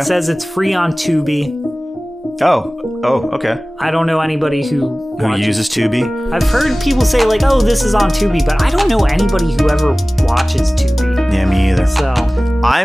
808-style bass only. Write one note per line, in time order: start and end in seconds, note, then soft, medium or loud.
6.41 6.98 D#1 loud
7.00 7.20 D#1 loud
7.40 7.59 D#1 loud
7.60 8.36 D#1 loud
8.40 8.59 D#1 loud
8.59 8.98 D#1 loud
8.99 9.56 D#1 loud
9.59 9.90 B1 loud
9.89 10.05 F#2 loud
10.03 10.18 B1 loud
10.18 10.57 D#2 loud
10.58 10.77 B1 loud
10.78 11.54 B1 loud
11.57 11.77 B1 loud
11.77 12.15 B1 loud
12.17 12.71 B1 loud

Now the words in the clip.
It says it's free on Tubi. Oh. Oh. Okay. I don't know anybody who Who watches uses Tubi? I've heard people say like, "Oh, this is on Tubi," but I don't know anybody who ever watches Tubi. Yeah, me either. So I